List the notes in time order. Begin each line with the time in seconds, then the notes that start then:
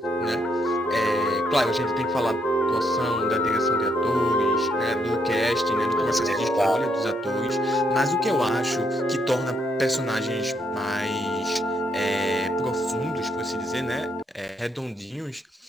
0.03 F2 F4 G#4 C5 G#5
0.24 F4 G#4
0.43 G#4 C5 A#5
0.65 F4 G#4 C#6
0.85 F2 G#4 C5 C6
1.06 F4 G#4
1.26 G#4 C5 C#6
1.46 F4 G#4 C6
1.65 F2 G#4 C5 A#5
1.85 F4 G#4
2.04 G#4 C5
2.24 F4 G#4
2.43 F2 G4 C5 C6
2.62 E4 A#4
2.80 G4 A#4 C5
3.00 E4 A#4
3.18 F2 G4 G#4 C5 E6
3.37 E4 A#4
3.57 G4 C5
3.76 E4 A#4
3.93 F2 G4 G#4 C5 C6
4.14 E4 A#4
4.32 G4 C5
4.52 E4 A#4
4.71 F2 G#4 C5 G#5
4.92 F4 G#4
5.12 G#4 A#4 C5
5.33 F4 G#4
5.51 F2 G#4 C5 C6
5.75 F4 G#4
5.95 G#4 C5
6.17 F4 G#4
6.37 A#2 C#4 C#5 A#5
6.59 F4 A#4
6.81 C#4 C#5
7.04 F4 A#4
7.24 C3 G#4 C5 G#5
7.49 F4 G#4
7.72 G#4 C5
7.96 F4 G#4
8.20 C3 F4 G#4 C5
8.44 F4 G#4 G5
8.71 G#4 C5 F5
9.00 F4 G#4 C#5
9.28 C3 E4 G4 A#4 E5
9.59 G4 C5
9.94 E4 A#4
10.28 G4 C5
10.57 F2 A3 A4 F5 A5